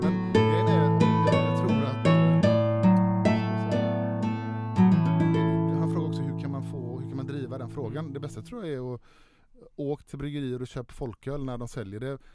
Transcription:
0.00 0.30 A2 soft
0.00 0.34 F#3 soft
0.00 0.35 A3 soft
0.00 0.34 B3 soft
0.00 0.30 F#4 medium
0.35 2.39 A2 medium
0.35 0.98 A4 medium
0.67 1.69 E3 soft
1.00 1.67 A3 soft
1.00 1.26 B4 medium
1.27 1.32 D5 medium
1.32 2.42 B3 soft
1.32 2.00 C#5 medium
1.69 2.42 A3 soft
2.05 2.42 E3 soft
2.05 2.41 C#5 medium
2.43 4.75 A2 medium
2.43 3.23 D5 medium
2.83 4.23 F#3 medium
3.25 4.21 A3 soft
3.25 3.70 E5 medium
3.71 5.34 B3 soft
3.71 4.20 D5 medium
4.22 5.35 A3 soft
4.76 8.34 A2 soft
4.76 4.91 F#3 soft
4.92 8.49 E3 soft
5.05 8.63 C#4 soft
5.20 8.78 E4 soft
5.34 8.92 A4 soft

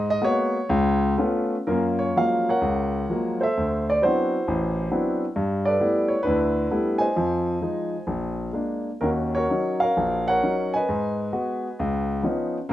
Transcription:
0.00 0.17 G#2 medium
0.10 0.24 D#5 loud
0.22 0.56 G#3 medium
0.22 0.56 A#3 medium
0.22 0.56 B3 medium
0.22 0.57 F#4 medium
0.22 1.00 C#5 loud
0.69 1.13 C#2 loud
1.18 1.54 A3 medium
1.18 1.54 B3 medium
1.18 1.55 C#4 medium
1.18 1.55 F4 medium
1.67 2.10 F#2 medium
1.67 2.10 A#3 medium
1.67 2.58 C#4 medium
1.67 2.58 F4 medium
1.67 2.01 A#4 medium
1.99 2.16 C#5 medium
2.16 2.50 F3 soft
2.16 2.50 F#3 soft
2.16 2.50 G#3 soft
2.16 2.50 A#3 medium
2.16 2.50 F5 medium
2.49 3.38 A#4 medium
2.49 3.38 C#5 medium
2.49 3.45 F#5 medium
2.61 3.03 C#2 medium
3.10 3.43 F3 medium
3.10 3.43 F#3 soft
3.10 3.44 G#3 soft
3.10 3.44 A#3 medium
3.41 4.30 A4 medium
3.41 4.02 C5 medium
3.41 3.86 E5 medium
3.57 3.97 D2 medium
3.90 4.02 D5 medium
4.02 4.36 F#3 medium
4.02 4.36 B3 soft
4.02 4.35 C4 soft
4.02 4.36 D4 soft
4.02 4.90 E4 medium
4.02 5.19 F#4 medium
4.02 5.19 C5 medium
4.48 4.87 A1 medium
4.91 5.24 F#3 soft
4.91 5.24 B3 soft
4.91 5.24 C4 soft
4.91 5.24 D4 soft
4.91 5.24 E4 medium
5.36 5.75 G2 medium
5.65 6.53 A4 medium
5.65 6.21 B4 medium
5.65 6.12 D5 medium
5.80 6.13 G3 soft
5.80 6.13 A3 soft
5.80 6.13 B3 soft
5.80 6.13 E4 medium
6.08 6.23 C#5 medium
6.23 6.66 D2 medium
6.23 7.12 D4 medium
6.23 6.70 E4 medium
6.23 7.03 B4 medium
6.71 7.04 G3 medium
6.71 7.04 A3 soft
6.71 7.04 B3 soft
6.71 7.04 E4 medium
6.98 8.04 C5 medium
6.98 8.04 D#5 medium
6.98 8.35 G#5 medium
7.16 7.56 F2 medium
7.16 7.56 F3 medium
7.62 7.95 F3 soft
7.62 7.95 G#3 soft
7.62 7.95 D#4 medium
8.07 8.49 A#1 medium
8.53 8.88 G#3 soft
8.53 8.89 A#3 soft
8.53 8.89 D4 soft
9.01 9.44 D#2 medium
9.01 9.44 D#3 medium
9.01 9.49 C#4 medium
9.01 9.35 F#4 medium
9.01 9.08 A#4 medium
9.35 10.26 F#4 medium
9.35 9.81 A#4 medium
9.35 9.81 C#5 medium
9.50 9.84 F#3 soft
9.50 9.85 C#4 soft
9.50 9.85 D#4 medium
9.80 10.27 A#4 medium
9.80 10.28 C#5 medium
9.80 10.30 F5 medium
9.97 10.38 A#1 medium
10.28 10.86 A#4 medium
10.28 10.86 C#5 medium
10.28 10.76 F#5 medium
10.43 10.77 F#3 medium
10.43 10.77 C#4 soft
10.43 10.77 D#4 medium
10.74 12.09 B4 medium
10.74 12.08 D#5 medium
10.74 12.07 G#5 medium
10.89 11.29 G#2 medium
11.33 11.67 G#3 medium
11.33 11.67 B3 soft
11.33 11.67 F#4 medium
11.79 12.20 C#2 medium
12.23 12.57 F3 medium
12.23 12.57 B3 medium
12.23 12.57 C#4 soft
12.23 12.57 D#4 medium
12.69 12.72 F#2 medium
12.69 12.72 A#3 medium

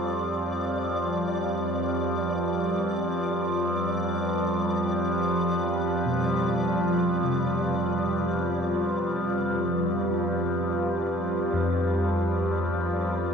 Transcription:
0.00 0.60 F2 soft
0.00 13.34 F2 medium
0.00 13.34 F3 medium
0.00 13.34 G3 medium
0.00 13.34 F4 medium
0.00 13.34 B4 medium
0.00 0.12 C5 medium
0.00 13.34 D5 medium
6.06 7.48 B2 soft
7.24 13.34 C3 soft
11.53 13.34 F2 soft

